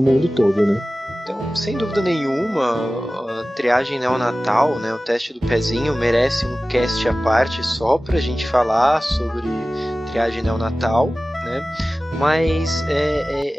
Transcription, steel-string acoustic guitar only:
X:1
M:4/4
L:1/8
Q:"Swing 16ths" 1/4=90
K:Emix
V:1 name="Steel-string acoustic guitar" clef=bass
[E,,B,,E,G,B,G] [E,,B,,E,] [E,,B,,E,] [E,,B,,E,] [E,,B,,E,G,B,G]2 [E,,B,,E,] [B,,F,] | [B,,F,B,DF] [B,,F,] [B,,F,] [B,,F,] [B,,F,B,DF]2 [B,,F,] z | [A,,E,A,CE] [A,,E,] [A,,E,] [A,,E,] [A,,E,A,CE]2 [A,,E,] [A,,E,] | [D,A,DF] D, [D,A,] [D,A,] [D,A,DF]2 [D,A,] [E,,B,,E,G,B,E]- |
[E,,B,,E,G,B,E] [E,,B,,E,] [E,,B,,E,] [E,,B,,E,] [E,,B,,E,G,B,E]2 [E,,B,,E,] [A,,E,] |]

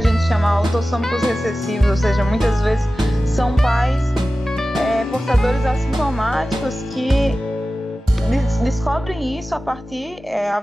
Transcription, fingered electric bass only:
X:1
M:3/4
L:1/8
Q:"Swing" 1/4=102
K:A
V:1 name="Fingered electric bass" clef=bass
E,,6 | B,,,2 G,,,2 A,,,2 | B,,,6 | A,,,6 |
A,,, z2 A,,,3- | A,,,6 |]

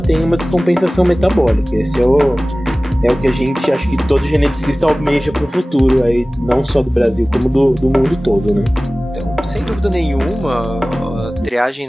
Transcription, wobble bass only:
X:1
M:4/4
L:1/8
Q:"Swing 16ths" 1/4=167
K:Fm
V:1 name="Wobble bass" clef=bass
F,,,3 z2 C,,3- | C,, A,,,6 z | F,,,3 z2 C,,3- | C,, A,,,2 F,,,2 C,, z2 |
F,,,3 A,,,3 C,,2- | C,, A,,,4 F,,,3 | F,,,3 A,,,3 C,,2- | C,, F,,,3 F,,,3 C,, |]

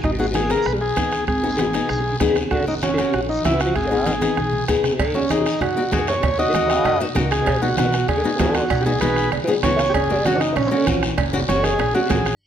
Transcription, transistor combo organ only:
X:1
M:4/4
L:1/8
Q:1/4=194
K:G#m
V:1 name="Transistor combo organ"
D F G A B G3 | G6 z2 | F D C2 F D E F | G6 z2 |
z C D2 F2 G c- | c [Fd]4 z2 G- | G F F2 G3 F- | F [=G^G] [GB]2 z2 c2 |
[=G^G]2 F [=D^D] C [^B,C] z2 | z2 c G2 F G2 |]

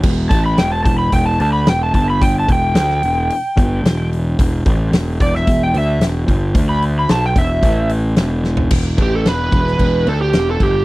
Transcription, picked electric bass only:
X:1
M:4/4
L:1/8
Q:1/4=111
K:Em
V:1 name="Picked electric bass" clef=bass
E,,, A,,, E,,, E,,, E,,, D,, E,,, G,,,- | G,,, E,,, D,, E,,, z G,,, E,,,2 | E,,, A,,, E,,, E,,, E,,, D,, E,,, G,,, | D,,2 B,,, E,,, A,,,2 E,,,2 |
E,,, A,,, E,,, E,,, E,,, D,, E,,, G,,, |]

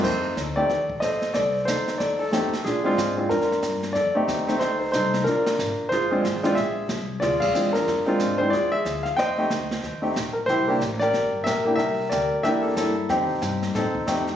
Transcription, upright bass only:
X:1
M:4/4
L:1/8
Q:"Swing" 1/4=184
K:F
V:1 name="Upright bass" clef=bass
F,,2 D,,2 _E,,2 B,,,2 | C,,2 D,,2 _E,,2 F,, z | B,,2 _A,,2 F,,2 G,,2 | F,,2 _E,,2 D,,2 C,,2 |
B,,,2 _A,,, z G,,,2 A,,,2 | B,,,2 C,,2 D,,2 E,,2 | F,, z _A,,2 E,, z D,,2 | F,,2 D,,2 _E,,2 B,,,2 |
C,,2 A,,,2 G,,,2 B,,,2 | C,,2 D,,2 E,,2 G,,2 | (3F,, _E,, C,, G,,2 (3A,, F,, E,, F,,2 |]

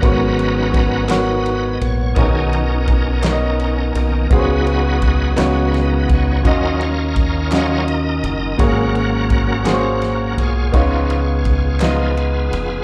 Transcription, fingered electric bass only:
X:1
M:6/8
L:1/8
Q:3/8=56
K:G#dor
V:1 name="Fingered electric bass" clef=bass
G,,,4- G,,, A,,, | B,,,4- B,,, B,,, | C,,3 C,,2 C,, | D,,4- D,, F,,, |
G,,,4- G,,, B,,, | C,,4- C,, E,,, |]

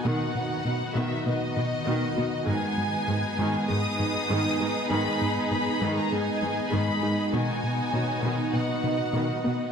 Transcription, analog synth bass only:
X:1
M:4/4
L:1/8
Q:1/4=99
K:G#m
V:1 name="Analog synth bass" clef=bass
B,, B,, B,, B,, B,, B,, B,, B, | G,, G,, G,, G,, G,, G,, G,, G, | G,, G,, G,, G,, G,, G,, G,, G, | B,, B,, B,, B,, B,, B,, B,, B, |]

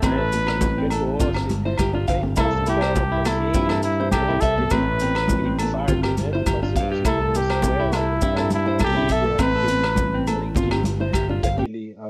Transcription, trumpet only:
X:1
M:4/4
L:1/8
Q:1/4=103
K:C
V:1 name="Trumpet"
B3 z4 z | A G2 E2 E G A | B3 z4 z | A G2 E2 E G A |
B3 z4 z |]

